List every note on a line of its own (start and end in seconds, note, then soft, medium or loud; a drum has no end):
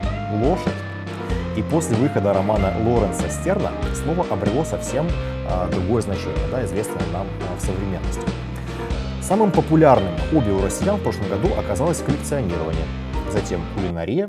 0.02 0.61 G2 medium
0.02 0.64 G#2 medium
0.02 0.61 D3 medium
0.02 kick loud
0.02 snare soft
0.02 ride medium
0.06 0.50 F5 medium
0.42 0.48 F4 soft
0.42 0.49 A#4 soft
0.42 kick medium
0.42 snare soft
0.42 ride medium
0.50 0.65 B3 medium
0.50 0.64 D#5 medium
0.55 0.66 F4 medium
0.55 0.66 B4 medium
0.65 1.27 G2 medium
0.65 1.02 G2 medium
0.65 1.02 E3 medium
0.65 1.31 D5 medium
0.65 snare loud
0.65 ride medium
1.06 1.27 G2 medium
1.06 1.27 E3 medium
1.06 1.12 F4 soft
1.06 1.12 A#4 soft
1.06 snare soft
1.06 ride medium
1.18 1.29 B3 medium
1.18 1.30 F4 medium
1.18 1.30 A#4 medium
1.29 1.88 F2 medium
1.29 1.91 F2 medium
1.29 1.88 C3 medium
1.29 1.81 C5 medium
1.29 kick loud
1.29 snare soft
1.29 ride medium
1.70 1.76 G4 soft
1.70 1.76 G#4 soft
1.70 snare soft
1.70 ride medium
1.81 1.93 D#4 medium
1.81 1.93 G4 medium
1.81 1.94 G#4 medium
1.81 1.96 A#4 medium
1.93 2.29 F2 medium
1.93 2.54 G#2 medium
1.93 2.29 D3 medium
1.93 2.58 F5 medium
1.93 snare loud
1.93 ride medium
2.33 2.54 F2 medium
2.33 2.54 D3 medium
2.33 2.45 D#4 medium
2.33 2.45 G4 medium
2.33 2.45 A#4 medium
2.33 snare soft
2.33 ride medium
2.56 3.17 F2 medium
2.56 3.15 F2 medium
2.56 3.15 C3 medium
2.56 3.23 F5 loud
2.56 kick loud
2.56 snare soft
2.56 ride medium
2.96 3.02 G4 soft
2.96 3.03 G#4 soft
2.96 kick medium
2.96 snare soft
2.96 ride medium
3.07 3.19 D#4 medium
3.07 3.19 G4 medium
3.07 3.20 A#4 medium
3.19 3.80 D2 medium
3.19 3.56 F2 medium
3.19 3.56 D3 medium
3.19 3.86 D#5 medium
3.19 snare loud
3.19 ride medium
3.59 3.80 F2 medium
3.59 3.80 D3 medium
3.59 3.65 G4 soft
3.59 3.66 A#4 soft
3.59 snare soft
3.59 ride medium
3.70 3.82 D#4 medium
3.70 3.83 G4 medium
3.70 3.83 G#4 medium
3.81 4.20 C2 medium
3.81 4.41 C3 medium
3.81 4.41 G3 medium
3.81 kick loud
3.81 snare soft
3.81 ride medium
3.86 4.43 A#4 medium
4.22 4.28 D#4 soft
4.22 4.29 A#4 soft
4.22 snare soft
4.22 ride medium
4.33 4.45 D4 medium
4.33 4.46 D#4 medium
4.33 4.46 F4 medium
4.45 5.07 A#1 medium
4.45 4.82 C3 medium
4.45 4.82 A3 loud
4.45 4.88 D#5 medium
4.45 snare loud
4.45 ride medium
4.85 5.07 C3 medium
4.85 5.07 A3 medium
4.85 4.97 D4 medium
4.85 4.98 D#4 medium
4.85 4.98 A#4 medium
4.85 5.11 C5 medium
4.85 snare soft
4.85 ride medium
5.08 5.71 C2 medium
5.08 5.68 C3 medium
5.08 5.68 G3 medium
5.08 kick loud
5.08 snare soft
5.08 ride medium
5.13 6.14 C5 medium
5.49 5.55 D#4 soft
5.49 5.56 A#4 soft
5.49 kick medium
5.49 snare soft
5.49 ride medium
5.61 5.72 D4 medium
5.61 5.73 D#4 medium
5.61 5.73 C5 medium
5.72 6.34 F1 medium
5.72 6.08 C3 medium
5.72 6.09 A3 medium
5.72 snare loud
5.72 ride medium
6.12 6.33 C3 medium
6.12 6.34 A3 medium
6.12 6.18 D#4 soft
6.12 6.19 A#4 soft
6.12 8.24 B4 medium
6.12 snare soft
6.12 ride medium
6.24 6.36 D4 medium
6.24 6.36 D#4 medium
6.24 6.36 A#4 medium
6.35 6.74 G1 medium
6.35 6.95 G2 medium
6.35 6.95 D3 medium
6.35 kick loud
6.35 snare soft
6.35 ride medium
6.76 6.82 F4 soft
6.76 6.83 A#4 soft
6.76 muted fingered electric bass stroke soft
6.76 snare soft
6.76 ride medium
6.88 7.00 B3 medium
6.88 7.00 F4 medium
6.88 7.00 A#4 medium
6.98 7.61 G#1 medium
6.98 7.36 G2 medium
6.98 7.36 E3 medium
6.98 snare loud
6.98 ride medium
7.40 7.61 G2 medium
7.40 7.61 E3 medium
7.40 7.51 B3 medium
7.40 7.52 F4 medium
7.40 7.52 G4 medium
7.40 snare soft
7.40 ride medium
7.63 8.25 A#1 medium
7.63 8.22 G2 medium
7.63 8.22 D3 medium
7.63 kick loud
7.63 snare soft
7.63 ride medium
8.03 8.09 F4 medium
8.03 8.10 A#4 medium
8.03 kick medium
8.03 snare soft
8.03 ride medium
8.15 8.27 B3 medium
8.15 8.27 F4 medium
8.15 8.27 A#4 medium
8.26 8.88 B1 medium
8.26 8.63 G2 medium
8.26 8.63 E3 medium
8.26 snare loud
8.26 ride medium
8.66 8.88 G2 medium
8.66 8.88 E3 medium
8.66 8.73 F4 soft
8.66 8.73 A#4 soft
8.66 snare soft
8.66 ride medium
8.78 8.90 B3 medium
8.78 8.90 F4 medium
8.78 8.91 A#4 medium
8.90 9.28 C2 medium
8.90 9.49 C3 medium
8.90 9.49 G3 medium
8.90 kick loud
8.90 snare soft
8.90 crash loud
9.31 9.37 D#4 soft
9.31 9.37 A#4 medium
9.31 snare soft
9.31 ride medium
9.42 9.54 D4 medium
9.42 9.54 D#4 medium
9.42 9.54 A#4 medium
9.54 10.16 D2 medium
9.54 9.90 C3 medium
9.54 9.91 A3 medium
9.54 snare loud
9.54 ride medium
9.94 10.15 C3 medium
9.94 10.16 A3 medium
9.94 10.06 D4 medium
9.94 10.06 D#4 medium
9.94 10.07 A#4 medium
9.94 snare soft
9.94 ride medium
9.99 10.18 D#5 medium
10.17 10.55 D#2 medium
10.17 10.77 C3 medium
10.17 10.77 G3 medium
10.17 10.39 C5 medium
10.17 kick loud
10.17 snare soft
10.17 ride medium
10.40 10.60 D#5 medium
10.58 10.64 D#4 soft
10.58 10.65 A#4 soft
10.58 10.82 C5 medium
10.58 muted fingered electric bass stroke soft
10.58 kick medium
10.58 snare soft
10.58 ride medium
10.69 10.81 D4 medium
10.69 10.81 D#4 medium
10.69 10.82 A#4 medium
10.81 11.43 F2 medium
10.81 11.18 C3 medium
10.81 11.18 A3 medium
10.81 11.02 A#4 medium
10.81 snare loud
10.81 ride medium
11.04 11.24 G4 medium
11.21 11.43 C3 medium
11.21 11.43 A3 medium
11.21 11.27 D#4 soft
11.21 11.45 A#4 medium
11.21 11.28 C5 soft
11.21 snare soft
11.21 ride medium
11.34 11.45 D4 medium
11.34 11.45 D#4 medium
11.34 11.46 A#4 medium
11.45 12.07 D#2 medium
11.45 12.04 C3 medium
11.45 12.05 G3 medium
11.45 13.33 C5 medium
11.45 kick loud
11.45 snare soft
11.45 ride medium
11.86 11.92 D#4 soft
11.86 11.93 A#4 soft
11.86 snare soft
11.86 ride medium
11.97 12.09 D4 medium
11.97 12.09 D#4 medium
11.97 12.10 G4 medium
12.08 12.71 D2 medium
12.08 12.45 C3 medium
12.08 12.46 A3 medium
12.08 snare loud
12.08 ride medium
12.49 12.70 C3 medium
12.49 12.70 A3 medium
12.49 12.62 D4 medium
12.49 12.62 D#4 medium
12.49 12.62 A#4 medium
12.49 snare soft
12.49 ride medium
12.72 13.35 C2 medium
12.72 13.32 C3 medium
12.72 13.32 G3 medium
12.72 kick loud
12.72 snare soft
12.72 ride medium
13.13 13.19 D#4 soft
13.13 13.20 A#4 medium
13.13 13.36 A#5 medium
13.13 kick medium
13.13 snare soft
13.13 ride medium
13.25 13.37 D4 medium
13.25 13.37 D#4 medium
13.25 13.38 A#4 medium
13.36 13.91 A#1 medium
13.36 13.73 C3 medium
13.36 13.73 A3 medium
13.36 13.75 G5 medium
13.36 snare loud
13.36 ride medium
13.77 13.91 C3 medium
13.77 13.91 A3 medium
13.77 13.83 D#4 soft
13.77 13.84 A#4 soft
13.77 13.91 F5 medium
13.77 snare soft
13.77 ride medium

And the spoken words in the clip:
лошадь. И после выхода романа Лоренса Стерна слово обрело совсем а, другое значение, да, известное нам а, в современности. Самым популярным хобби у россиян в прошлом году оказалось коллекционирование, затем кулинария,